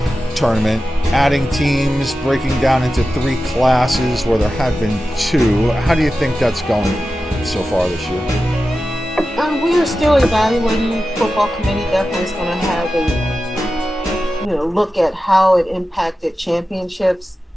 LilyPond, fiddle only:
\new Staff \with { instrumentName = "Fiddle" } { \time 3/4 \key e \major \tempo 4 = 125 r2. | gis''16 fis''16 cis''16 b'16 gis'16 fis'16 fis'4.~ | fis'4. r4. | r2. |
gis''16 fis''16 cis''16 b'16 gis'16 fis'16 gis'4.~ | gis'4. r8 gis'16 b'16 cis''16 e''16~ | e''4~ e''16 b'16 e''8 fis''4 | gis''8 fis''8 e''8 dis''8 cis''4 |
b'8 dis''8 e''8 e''8 fis''8 gis''8~ | gis''4 fis''4 cis''4 | }